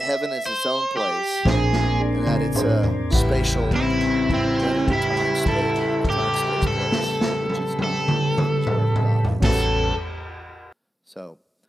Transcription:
Already playing: overdriven electric guitar E5
0.46 overdriven electric guitar C5
0.97 overdriven electric guitar G4
1.45 fingered electric bass A#1, tonewheel organ A#3 C4 D4 G#4, upright piano D4 G#4 C5, kick, snare
1.50 overdriven electric guitar G#4
1.73 snare
2.00 upright piano D4 G#4 D5
2.27 mid tom
2.55 upright piano D4 G#4 C5, mid tom
2.84 floor tom
3.11 fingered electric bass A1, tonewheel organ C#3 G3 B4, upright piano E4 G4 B4 F#5, kick, crash
3.71 electric slide guitar C4, kick, crash
3.76 overdriven electric guitar E4
4.01 crash
4.30 electric slide guitar E4, kick, crash
4.34 overdriven electric guitar C4
4.59 crash
4.88 electric slide guitar G4, kick, crash
4.93 overdriven electric guitar E4
5.17 crash
5.46 electric slide guitar A4, kick, crash
5.76 crash
6.04 kick, crash
6.10 overdriven electric guitar G4
6.33 crash
6.62 kick, crash
6.67 overdriven electric guitar A4
6.92 snare
7.21 snare
7.50 high tom
7.79 high tom
7.84 overdriven electric guitar A4
8.08 mid tom
8.38 mid tom
8.67 mid tom
8.96 mid tom
9.25 floor tom
9.40 fingered electric bass A1, tonewheel organ G3 B3 C#4 F#5, upright piano C#4 F#4 G4, electric slide guitar A4, kick, snare, crash
9.45 overdriven electric guitar A4, upright piano B4

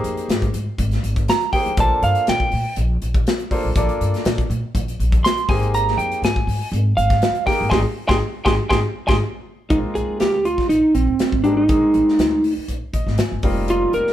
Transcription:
Already playing: grand piano A#3 D#4 G4 G#4 C5
0.04 upright bass F2, closed hi-hat
0.17 closed hi-hat
0.28 upright bass G#2, snare, closed hi-hat
0.42 kick, closed hi-hat
0.54 upright bass G#2, closed hi-hat
0.78 upright bass G#1, kick, closed hi-hat
0.91 snare, closed hi-hat
1.03 upright bass G#1, closed hi-hat
1.16 kick, closed hi-hat
1.28 lead electric guitar A#5, snare, closed hi-hat
1.41 closed hi-hat
1.53 grand piano A#3 D#4 G4 G#4 C5, lead electric guitar G5, kick, open hi-hat
1.66 upright bass F2, closed hi-hat
1.77 upright bass A#1, grand piano A#3 D4 F4 A4 C5, lead electric guitar A5, kick, closed hi-hat
2.02 upright bass G2, lead electric guitar F5, closed hi-hat
2.15 closed hi-hat
2.27 upright bass A#2, lead electric guitar G5, snare, closed hi-hat
2.40 kick
2.52 upright bass A#2, open hi-hat
2.76 upright bass A#1, closed hi-hat
3.02 upright bass A#1, closed hi-hat
3.14 kick, closed hi-hat
3.27 snare, closed hi-hat
3.39 closed hi-hat
3.51 grand piano A#3 D4 F4 A4 C5, kick, open hi-hat
3.64 upright bass A#1
3.76 upright bass A#1, grand piano A#3 D4 F4 A4 D5, kick, closed hi-hat
3.89 closed hi-hat
4.01 upright bass G2, closed hi-hat
4.14 snare, closed hi-hat
4.25 upright bass A#2, snare, closed hi-hat
4.38 kick, closed hi-hat
4.50 upright bass A#2, closed hi-hat
4.75 upright bass A#1, kick, closed hi-hat
4.88 closed hi-hat
5.00 upright bass A#1, closed hi-hat
5.12 kick, closed hi-hat
5.24 lead electric guitar C6, snare, closed hi-hat
5.37 closed hi-hat
5.49 upright bass G#1, grand piano A#3 D#4 G4 G#4 C5, lead electric guitar G#5, kick, snare, open hi-hat
5.62 closed hi-hat
5.74 lead electric guitar A#5, closed hi-hat
5.88 snare
5.97 upright bass F2, lead electric guitar G5, closed hi-hat
6.12 closed hi-hat
6.22 upright bass G#2, lead electric guitar G#5, snare, closed hi-hat
6.36 kick
6.47 upright bass G#2, open hi-hat
6.72 upright bass G#1, closed hi-hat
6.97 upright bass G#1, lead electric guitar F5, closed hi-hat
7.10 kick, snare, closed hi-hat
7.22 snare, closed hi-hat
7.35 closed hi-hat
7.46 grand piano A#3 D#4 G4 G#4 A#4, lead electric guitar G5, kick, snare, open hi-hat
7.61 upright bass G#1
7.70 upright bass G#1, grand piano D#4 G4 G#4, lead electric guitar G5 G#5 C6, kick, snare
8.08 upright bass G#1, grand piano D#4 G4 G#4, lead electric guitar G5 G#5 C6, kick, snare
8.45 upright bass G#1, grand piano D#4 G4 G#4, lead electric guitar G5 G#5 C6, kick, snare
8.70 upright bass G#1, grand piano D#4 G4 G#4, lead electric guitar G5 G#5 C6, kick, snare
9.07 upright bass G#1, grand piano D#4 G4 G#4, lead electric guitar G5 G#5 C6, kick, snare
9.70 upright bass A#1, grand piano G#3 A#3 C4 D#4 F4, lead electric guitar D#4, kick, closed hi-hat
9.95 upright bass A#1, lead electric guitar G#4, closed hi-hat
10.09 muted upright bass stroke
10.20 upright bass D2, lead electric guitar G4, snare, closed hi-hat
10.45 lead electric guitar F4, closed hi-hat
10.58 muted upright bass stroke, kick, snare
10.69 upright bass A#1, lead electric guitar D#4, closed hi-hat
10.94 upright bass A#1, lead electric guitar C4, closed hi-hat
11.07 upright bass G#1
11.19 snare, closed hi-hat
11.32 upright bass G#1, kick
11.44 grand piano G#3 A#3 C4 D#4 G4, lead electric guitar D4, closed hi-hat
11.57 lead electric guitar D#4
11.68 upright bass A#1, grand piano G#3 A#3 C4 D#4 G#4, kick, closed hi-hat
11.94 upright bass A#1, closed hi-hat
12.07 muted upright bass stroke, snare
12.18 upright bass D2, snare, closed hi-hat
12.44 open hi-hat
12.57 muted upright bass stroke
12.68 upright bass A#1, closed hi-hat
12.93 upright bass A#1, grand piano D#5, kick, closed hi-hat
13.07 upright bass G#1, snare
13.18 grand piano G#5, muted upright bass stroke, snare, closed hi-hat
13.32 upright bass G1
13.43 upright bass F1, grand piano G3 A#3 C4 D#4 F4 G5, kick, open hi-hat
13.68 lead electric guitar F4, closed hi-hat
13.93 upright bass F1, lead electric guitar A#4, closed hi-hat
14.06 muted upright bass stroke, snare

